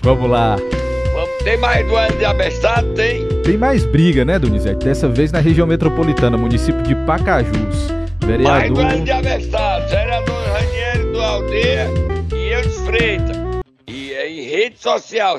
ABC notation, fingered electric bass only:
X:1
M:4/4
L:1/16
Q:"Swing 16ths" 1/4=88
K:Ador
V:1 name="Fingered electric bass" clef=bass
A,,,3 z B,,,3 z C,,4 _B,,,4 | A,,,3 z C,,3 z B,,,4 _B,,,4 | A,,,4 B,,,4 C,,4 =F,,,4 | E,,,4 B,,,4 ^G,,,4 E,,,4 |
A,,,4 E,,4 C,,4 _B,,,4 |]